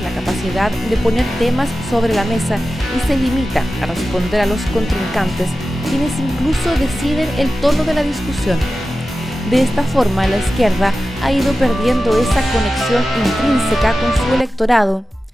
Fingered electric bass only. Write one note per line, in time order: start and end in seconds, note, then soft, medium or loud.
0.01 0.18 B1 medium
0.25 0.41 B1 medium
0.48 0.65 B1 medium
0.71 0.88 B1 medium
0.96 1.12 B1 medium
1.19 1.35 E1 medium
1.41 1.57 E1 medium
1.64 1.81 E1 medium
1.87 2.04 E1 medium
2.11 2.27 E1 medium
2.34 2.50 E1 medium
2.56 2.73 E1 medium
2.81 2.97 B1 medium
3.03 3.20 B1 medium
3.25 3.42 B1 medium
3.49 3.66 B1 medium
3.72 3.89 B1 medium
3.95 4.12 B1 medium
4.18 4.35 B1 medium
4.42 4.59 B1 medium
4.67 4.83 D#2 medium
4.90 5.06 E1 medium
5.13 5.29 E1 medium
5.35 5.52 E1 medium
5.59 5.75 E1 medium
5.83 5.99 E1 medium
6.06 6.22 E1 medium
6.29 6.45 C2 medium
6.53 6.69 B1 medium
6.76 6.92 B1 medium
6.99 7.15 B1 medium
7.22 7.38 B1 medium
7.46 7.62 B1 medium
7.69 7.85 B1 medium
7.93 8.09 B1 medium
8.15 8.31 B1 medium
8.38 8.54 B1 medium
8.61 8.77 E1 medium
8.84 9.00 E1 medium
9.07 9.24 E1 medium
9.31 9.47 E1 medium
9.54 9.70 E1 medium
9.76 9.92 E1 medium
9.99 10.15 A#1 medium
10.24 10.40 B1 medium
10.47 10.63 B1 medium
10.68 10.85 B1 medium
10.92 11.08 B1 medium
11.16 11.32 B1 medium
11.38 11.55 B1 medium
11.63 11.79 B1 medium
11.85 12.01 B1 medium
12.08 12.24 B1 medium
12.32 12.52 C2 loud
12.53 12.75 C2 medium
12.75 13.21 C3 medium
13.22 13.45 D2 medium
13.46 13.69 A2 medium
13.70 13.92 D2 loud
13.94 14.15 D2 medium
14.16 14.38 E1 loud